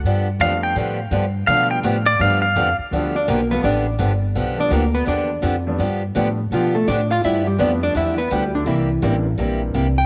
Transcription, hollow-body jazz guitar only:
X:1
M:4/4
L:1/8
Q:"Swing" 1/4=167
K:Gmix
V:1 name="Hollow-body jazz guitar"
z8 | z8 | z [Dd] [_B,_B] [=B,=B] [Dd]3 z | z [Dd] [_B,_B] [=B,=B] [Dd]3 z |
z4 [F,F] [A,A] [Dd] [Ff] | [Ee] [G,G] [B,B] [Dd] [Ee] [B,B] [G,G] [D,D] | [E,E]4 z3 g |]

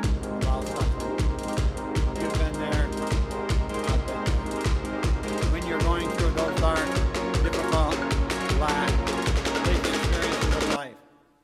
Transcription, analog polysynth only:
X:1
M:4/4
L:1/8
Q:1/4=156
K:Ab
V:1 name="Analog polysynth"
[A,EGBc]3 [A,EGBc]4- [A,EGBc] | [A,EGBc]3 [A,EGBc]4- [A,EGBc] | [A,EGBc]3 [A,EGBc]4- [A,EGBc] | [A,EGBc]3 [A,EGBc]4- [A,EGBc] |
[_G,DFBd]3 [G,DFBd]4- [G,DFBd] | [_G,DFBd]3 [G,DFBd]4- [G,DFBd] | [A,DEBd]3 [A,DEBd]4- [A,DEBd] |]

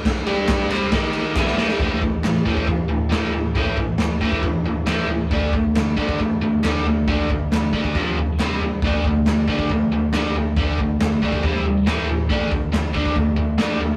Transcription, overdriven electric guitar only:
X:1
M:4/4
L:1/8
Q:1/4=137
K:D
V:1 name="Overdriven electric guitar" clef=bass
z [G,DG]2 [=C,G,=C] [^D,^A,^D]2 [E,B,E] [=A,,E,=A,] | [A,,E,A,] [A,,E,] [A,,E,] [A,,E,A,] [A,,E,] [A,,E,] [A,,E,A,] [A,,E,] | [A,,E,A,] [A,,E,] [A,,E,] [A,,E,A,] [A,,E,] [A,,E,] [A,,E,A,] [A,,E,] | [D,A,D] [D,A,] [D,A,] [D,A,D] [D,A,] [D,A,] [D,A,D] [D,A,] |
[D,A,D] [D,A,] [D,A,] [D,A,D] [=F,,=C,=F,] [F,,C,] [C,G,=C] [C,G,] | [D,A,D] [D,A,] [D,A,] [D,A,D] [D,A,] [D,A,] [D,A,D] [D,A,] | [D,A,D] [D,A,] [D,A,] [D,A,D] [=C,G,=C] [C,G,] [A,,E,A,] [A,,E,] | [D,A,D] [D,A,] [D,A,] [D,A,D] [D,A,] [D,A,] [D,A,D] [D,A,] |]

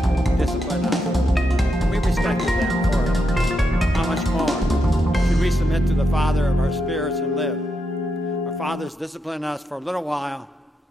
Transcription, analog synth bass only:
X:1
M:4/4
L:1/16
Q:"Swing 16ths" 1/4=135
K:Fm
V:1 name="Analog synth bass" clef=bass
C,, z C,, C,, z6 C,,4 C,, z | E,,, z E,,, E,,, z6 E,,,4 E,,, z | E,,, z E,,, E,,, z4 z E,,, D,, E,,3 F,,,2- | F,,,12 z4 |
z16 |]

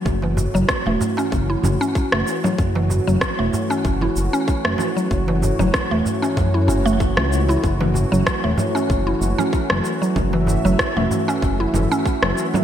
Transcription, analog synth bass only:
X:1
M:4/4
L:1/16
Q:"Swing 16ths" 1/4=95
K:F#m
V:1 name="Analog synth bass" clef=bass
F,,,3 F,,, z E,,, z2 F,,, z F,,, z2 F,,, z2 | F,,,3 F,,, z E,,, z2 F,,, z F,,, z2 F,,, z2 | F,,,3 F,,, z E,,, z2 F,,2 F,,,3 C,,3 | F,,,3 F,,, z E,,, z2 F,,, z F,,, z2 F,,, z2 |
F,,,3 F,,, z E,,, z2 F,,, z F,,, z2 F,,, z2 |]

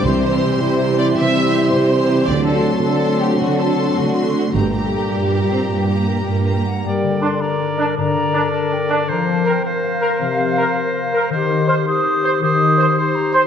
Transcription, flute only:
X:1
M:12/8
L:1/8
Q:3/8=107
K:Gm
V:1 name="Flute"
z12 | z12 | z8 z3 ^f | g2 c' b3 b3 a g a |
b a g f8 b | c'2 f' e'3 e'3 c' b c' |]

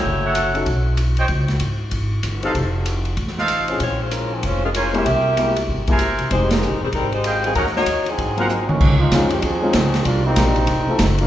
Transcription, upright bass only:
X:1
M:4/4
L:1/8
Q:"Swing" 1/4=192
K:Fm
V:1 name="Upright bass" clef=bass
_G,,,4 =B,,,4 | D,,2 A,,2 A,,,2 G,,,2 | F,,,4 =A,,,4 | B,,,4 F,,,4 |
C,,4 G,,,3 C,, | F,,,2- (3F,,, G,,, =E,,, A,,,4 | E,,2 E,,2 A,,,3 A,, | D,,2 F,,2 E,,2 D,,2 |
C,,2 B,,,2 F,,, z _G,,,2 |]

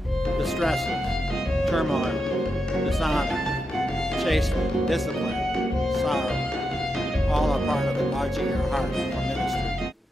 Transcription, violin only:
X:1
M:7/8
L:1/16
Q:1/4=148
K:none
V:1 name="Violin"
c4 _e2 f2 _g2 f3/2 f/2 e2 | _d2 c2 _e2 d2 c2 d4 | _e2 f2 a2 a2 _g2 f2 e2 | _d2 c2 c2 d2 _e2 _g3 z |
c4 _e2 f2 _g2 f2 e2 | _d2 c2 _e2 d2 c2 d4 | c4 _e2 f2 _g2 f2 e2 |]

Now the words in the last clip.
distresses, turmoil, dishonor, chastening, discipline, sorrow, all are part of enlarging our hearts for ministry